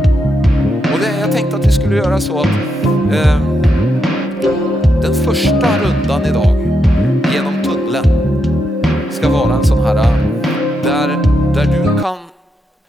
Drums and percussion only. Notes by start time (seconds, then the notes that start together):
0.04 kick, closed hi-hat
0.44 kick, snare, closed hi-hat
0.84 snare, closed hi-hat
1.24 closed hi-hat
1.64 kick, closed hi-hat
2.04 closed hi-hat
2.44 snare, closed hi-hat
2.84 closed hi-hat
3.24 kick, closed hi-hat
3.64 kick, snare, closed hi-hat
4.04 snare, closed hi-hat
4.44 closed hi-hat
4.84 kick, closed hi-hat
5.24 closed hi-hat
5.64 snare, closed hi-hat
6.04 closed hi-hat
6.44 kick, closed hi-hat
6.84 kick, snare, closed hi-hat
7.24 snare, closed hi-hat
7.64 closed hi-hat
8.04 kick, closed hi-hat
8.44 closed hi-hat
8.84 snare, closed hi-hat
9.24 closed hi-hat
9.64 kick, closed hi-hat
10.04 kick, snare, closed hi-hat
10.44 snare, closed hi-hat
10.84 closed hi-hat
11.24 kick, closed hi-hat
11.64 closed hi-hat